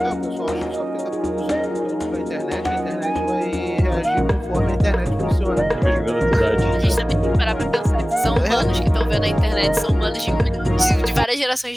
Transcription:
Already playing: F#3 C#4 D#4 F4 A#4 D#5 F#5 G#5
0.11 djembe tone, cabasa
0.22 A#3, cabasa
0.36 F#4, cabasa
0.48 djembe slap, cabasa
0.61 djembe slap, djembe tone, cabasa
0.74 D#5, cabasa
0.99 C#5, cabasa
1.12 G#4, cabasa
1.24 D#4, djembe tone, cabasa
1.38 cabasa
1.49 A#4 D#5, djembe slap, djembe tone, cabasa
1.63 G#4, cabasa
1.75 D#4, cabasa
1.89 cabasa
2.00 A#3, djembe slap, cabasa
2.14 djembe tone, cabasa
2.26 A#3, cabasa
2.40 F#4, cabasa
2.52 djembe slap, cabasa
2.65 F#5, djembe slap, djembe tone, cabasa
2.77 D#5, cabasa
2.91 cabasa
3.02 D#4 G#5, cabasa
3.16 A#4, djembe tone, cabasa
3.28 A#4, cabasa
3.41 F#4, cabasa
3.53 F#4, djembe tone, cabasa
3.67 D#4, cabasa
3.78 D#1 F#3 C#4 D#4 F4 A#4 D#5 F5, kick, cabasa
3.92 high conga, cabasa
4.04 A#3 F#5, cabasa
4.17 A#1 F#3 C#4 D#4 F4 A#4, high conga, low conga, cabasa
4.29 A#3, kick, cross-stick, cabasa
4.43 F#4, cabasa
4.55 F#3 C#4 D#4 F4 A#4, mid tom, low conga, cabasa
4.68 cabasa
4.80 F#3 C#4 D#4 F4 A#4 D#5, kick, high conga, cabasa
4.94 cross-stick
5.06 D#1 C#5, mid tom, low conga, cabasa
5.19 F#3 C#4 D#4 F4 G#4 A#4, high conga, cabasa
5.31 D#4, kick, cabasa
5.44 F#3 C#4 D#4 F4 A#4, cabasa
5.57 F#1 A#4 D#5, high conga, low conga, cabasa
5.70 G#4, cross-stick, cabasa
5.82 D#1 F#3 C#4 D#4 F4 A#4 C#5, kick, cabasa
5.96 high conga, cabasa
6.08 A#3 A#4 C#5, cabasa
6.21 A#1 F#3 C#4 D#4 F4 A#4, high conga, low conga, cabasa
6.33 A#3, kick, cross-stick, mid tom, cabasa
6.47 F#4, cabasa
6.58 F#3 C#4 D#4 F4 A#4, mid tom, high conga, low conga, cabasa
6.72 cabasa
6.84 F#3 C#4 D#4 F4 A#4 D#5, kick, cabasa
6.97 A#1, cross-stick
7.09 C#5, mid tom, high conga, cabasa
7.22 F#3 C#4 D#4 F4 G#4 A#4, cabasa
7.35 D#4, kick, cabasa
7.48 F#3 C#4 D#4 F4 A#4, cabasa
7.59 D#1 A#4, high conga, low conga, cabasa
7.74 G#4, cross-stick, cabasa
7.85 D#1 F#3 C#4 D#4 F4 A#4, kick, cabasa
7.98 high conga, cabasa
8.11 A#3 F#5, cabasa
8.24 A#1 F#3 C#4 D#4 F4 A#4, high conga, low conga, cabasa
8.36 A#3, kick, cross-stick, cabasa
8.50 F#4, cabasa
8.61 F#3 C#4 D#4 F4 A#4, mid tom, low conga, cabasa
8.76 cabasa
8.86 F#3 C#4 D#4 F4 A#4 D#5, kick, high conga, cabasa
9.01 cross-stick
9.12 D#1 C#5, mid tom, low conga, cabasa
9.25 F#3 C#4 D#4 F4 G#4 A#4, high conga, cabasa
9.38 D#4, kick, cabasa
9.51 F#3 C#4 D#4 F4 A#4, cabasa
9.62 F#1 A#4 D#5, high conga, low conga, cabasa
9.77 G#4, cross-stick, cabasa
9.89 D#1 F#3 C#4 D#4 F4 A#4, kick, cabasa
10.02 high conga, cabasa
10.14 A#3, cabasa
10.27 A#1 F#3 C#4 D#4 F4 A#4, high conga, low conga, cabasa
10.40 A#3, kick, cross-stick, mid tom, cabasa
10.53 F#4, cabasa
10.65 F#3 C#4 D#4 F4 A#4, mid tom, high conga, low conga, cabasa
10.79 F#5, cabasa
10.90 F#3 C#4 D#4 F4 A#4 D#5, kick, cabasa
11.04 A#1, cross-stick
11.16 F#3 C#4 D#4 F4 A#4 G#5, mid tom, high conga, cabasa

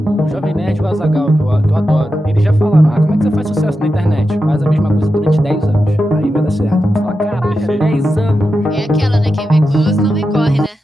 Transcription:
0.06 G#3
0.19 D#3
0.31 C#3
0.43 D#3
0.55 G#2
0.68 G#2
0.80 G#2
0.91 G#3
1.03 D#3
1.15 C#3
1.28 D#3
1.40 G#2
1.52 G#2
1.64 G#2
1.76 G#3
1.88 D#3
2.00 C#3
2.12 D#3
2.25 G#2
2.36 G#2
2.49 G#2
2.61 G#3
2.73 D#3
2.85 C#3
2.97 D#3
3.09 G#2
3.21 G#2
3.33 G#2
3.45 G#3
3.57 D#3
3.69 C#3
3.81 D#3
3.93 G#2
4.05 G#2
4.18 G#2
4.30 G#3
4.42 D#3
4.54 C#3
4.66 D#3
4.78 G#2
4.90 G#2
5.02 G#2
5.14 G#3
5.26 D#3
5.38 C#3
5.50 D#3
5.63 G#2
5.74 G#2
5.87 G#2
5.99 G#3
6.11 D#3
6.23 C#3
6.35 D#3
6.47 G#2
6.59 G#2
6.72 F#3
6.84 G#2
6.96 G#3
7.08 G#3
7.20 G#3
7.32 B2
7.44 G#2
7.56 G#2
7.69 G#3
7.80 D#3
7.93 C#3
8.04 D#3
8.17 G#2
8.29 G#2
8.41 G#2
8.53 G#3
8.65 D#3
8.77 C#3
8.90 D#3
9.01 G#2
9.14 G#2
9.26 G#2
9.38 G#3
9.50 D#3
9.62 C#3
9.74 D#3
9.86 G#2
9.99 G#2
10.10 G#2
10.23 G#3
10.35 D#3
10.47 C#3
10.59 D#3

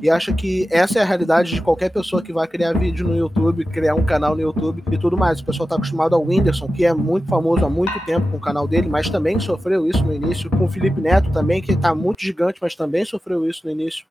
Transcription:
0.14 taiko high
0.29 taiko, taiko high
0.61 taiko high
0.75 taiko high
0.90 taiko high
1.21 taiko high
1.37 taiko high
1.52 taiko, taiko high
1.98 taiko high
2.14 taiko high
2.60 taiko high
2.75 taiko, taiko low-mid, taiko high
2.90 taiko high
3.05 taiko low-mid, taiko high
3.36 taiko low-mid, taiko high
3.51 taiko high
3.66 taiko low-mid
3.81 taiko low-mid
3.97 taiko, taiko low-mid, taiko high
4.13 taiko high
4.28 taiko low-mid, taiko high
4.42 taiko low-mid, taiko high
4.57 taiko low-mid, taiko high
4.73 taiko high
4.87 taiko low-mid, taiko high
5.03 taiko high
5.18 taiko, taiko mid, taiko high
5.33 taiko high
5.48 taiko mid, taiko high
5.63 taiko high
5.77 taiko mid, taiko high
5.93 taiko high
6.08 taiko mid
6.24 taiko mid
6.37 taiko, taiko mid, taiko high
6.53 taiko high
6.69 taiko mid, taiko high
6.83 taiko mid, taiko high
6.98 taiko mid, taiko high
7.13 taiko high
7.28 taiko mid, taiko high
7.42 taiko high
7.57 taiko, taiko low-mid, taiko high
7.87 taiko rim, taiko high
8.02 taiko high
8.17 taiko low-mid, taiko high
8.32 taiko high
8.48 taiko high
8.61 taiko low-mid
8.75 taiko, taiko low-mid, taiko high
8.90 taiko low-mid, taiko high
9.05 taiko low-mid, taiko high
9.22 taiko high
9.35 taiko low-mid, taiko high
9.51 taiko high
9.80 taiko high
9.94 taiko, taiko low-mid, taiko mid, taiko high
10.10 taiko high
10.23 taiko low-mid, taiko mid, taiko high
10.39 taiko high
10.52 taiko low-mid, taiko mid, taiko high
10.68 taiko high
10.82 taiko low-mid, taiko mid, taiko high
10.97 taiko high
11.11 taiko, taiko low-mid, taiko mid, taiko high
11.26 taiko low-mid, taiko mid, taiko high
11.40 taiko low-mid, taiko mid, taiko high
11.56 taiko high
11.69 taiko low-mid, taiko mid, taiko high
11.86 taiko high
12.00 taiko high

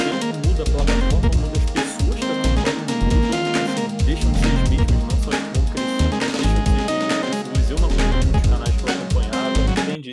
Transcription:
Already playing: D#3 G#3 A#3 F4
0.12 C4, snare, closed hi-hat
0.21 A#3, closed hi-hat, ride
0.34 closed hi-hat
0.44 kick, closed hi-hat, ride
0.56 closed hi-hat
0.66 A#1, closed hi-hat, ride
0.79 F1, snare, closed hi-hat
0.88 A#3, snare, clap, closed hi-hat, ride
1.01 C4, closed hi-hat
1.10 kick, closed hi-hat, ride
1.23 A#3, kick, closed hi-hat
1.32 A#1, kick, closed hi-hat, ride
1.45 closed hi-hat
1.55 kick, closed hi-hat, ride
1.67 closed hi-hat, ride
1.77 G#4, snare, clap, closed hi-hat, ride
1.90 closed hi-hat
1.99 kick, closed hi-hat, ride
2.12 closed hi-hat
2.22 C4, closed hi-hat, ride
2.34 closed hi-hat
2.44 A#1, snare, closed hi-hat, ride
2.57 G#3, snare, closed hi-hat
2.66 A#4, snare, clap, closed hi-hat, ride
2.79 closed hi-hat
2.88 A#3, snare, closed hi-hat, ride
3.01 F1, closed hi-hat
3.10 A#1 A#3, kick, closed hi-hat, ride
3.23 snare, closed hi-hat
3.32 F4, snare, closed hi-hat, ride
3.45 snare, closed hi-hat
3.55 snare, clap, closed hi-hat, ride
3.67 C4, snare, closed hi-hat
3.77 A#3, closed hi-hat, ride
3.89 closed hi-hat
3.99 kick, closed hi-hat, ride
4.12 closed hi-hat
4.21 A#1, closed hi-hat, ride
4.34 F1, snare, closed hi-hat
4.43 A#3, snare, clap, closed hi-hat, ride
4.56 C4, closed hi-hat
4.66 kick, closed hi-hat, ride
4.78 A#3, kick, closed hi-hat
4.88 A#1, kick, closed hi-hat, ride
5.01 closed hi-hat
5.10 kick, closed hi-hat, ride
5.23 closed hi-hat, ride
5.32 G#4, snare, clap, closed hi-hat, ride
5.45 closed hi-hat
5.55 kick, closed hi-hat, ride
5.67 closed hi-hat
5.77 C4, closed hi-hat, ride
5.89 closed hi-hat
5.99 D#2, snare, closed hi-hat, ride
6.12 G#3, snare, closed hi-hat
6.21 A#4, snare, clap, closed hi-hat, ride
6.28 snare, ride
6.34 snare, closed hi-hat, ride
6.39 snare, ride
6.43 G#1 C#3 F#3 G#3, snare, closed hi-hat, ride
6.56 closed hi-hat
6.66 G#1 G#3, kick, closed hi-hat, ride
6.79 snare, closed hi-hat
6.88 D#4, snare, closed hi-hat, ride
7.01 snare, closed hi-hat
7.10 snare, clap, closed hi-hat, ride
7.23 C4, snare, closed hi-hat
7.32 G#3, closed hi-hat, ride
7.45 closed hi-hat
7.55 kick, closed hi-hat, ride
7.68 closed hi-hat
7.77 G#1, closed hi-hat, ride
7.90 D#1, snare, closed hi-hat
7.99 G#3, snare, clap, closed hi-hat, ride
8.12 C4, closed hi-hat
8.22 kick, closed hi-hat, ride
8.34 G#3, kick, closed hi-hat
8.44 G#1, kick, closed hi-hat, ride
8.56 closed hi-hat
8.66 kick, closed hi-hat, ride
8.78 closed hi-hat, ride
8.88 F#4, snare, clap, closed hi-hat, ride
9.01 closed hi-hat
9.10 kick, closed hi-hat, ride
9.23 closed hi-hat
9.33 C4, closed hi-hat, ride
9.45 closed hi-hat
9.55 G#1, snare, closed hi-hat, ride
9.67 F#3, snare, closed hi-hat
9.77 G#4, snare, clap, closed hi-hat, ride
9.90 closed hi-hat

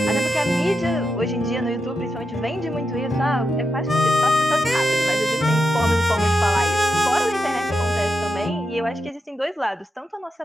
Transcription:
Already playing: G#3 C4 D#4 G#4 C5
0.07 A#2
0.28 A#3
0.45 F3
0.66 F4
0.83 A#2
1.04 C4
1.20 F3
1.41 A#3
1.58 A#2
1.79 A#3
1.96 F3
2.16 F4
2.34 A#2
2.55 C4
2.72 F3
2.93 A#3
3.10 C3 G4
3.49 D#4
3.88 D#3 D#5
4.63 C3 C5
5.40 D#3 A#4
5.78 F2
6.17 F2 G#4
6.56 C4
6.93 F3
7.33 G4
7.69 F2 G#4
8.45 F3

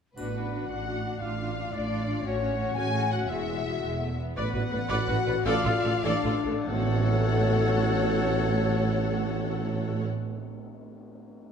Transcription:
0.16 A1 A2 B3 D4 F#4 B4 D5 F#5, triangle
0.35 D4 F#4
0.53 D4 F#4
0.69 A1 A2 D4 F#4 F#5
0.88 D4 F#4
1.05 D4 F#4
1.21 A1 A2 D4 F4 F5
1.40 D4 F4
1.56 D4 F4
1.72 A1 A2 D4 F4 D5
1.90 D4 F4
2.07 D4 F4
2.24 A1 A2 C#4 F#4 C#5 F#5
2.41 C#4 F#4
2.58 C#4 F#4
2.76 A1 A2 C#4 F#4 G#4 G#5
2.94 C#4 F#4
3.11 C#4 F#4 F#5
3.29 E1 E2 G#3 E4 F#4 G#4 E5
3.48 G#3 F#4
3.66 G#3 F#4
3.82 E1 E2 G#3
4.01 A3
4.18 B3
4.36 A1 A2 B3 B4 D5 F#5
4.53 A1 A2 F#4 B4 D5
4.71 A1 A2 B4 D5
4.89 A1 A2 F#4 B4 D5 F#5
5.08 A1 A2 F#4 B4 D5
5.26 A1 A2 B4 D5
5.45 A1 A2 F4 A4 D5 F5
5.64 A1 A2 F4 A4 D5
5.83 A1 A2 A4 D5
6.04 A1 A2 D4 A4 D5 F5
6.24 A1 A2 F4 A4 D5
6.45 A1 A2 A4 D5
6.67 A1 A2 A3 F#4 A4 C#5 F#5, tam-tam

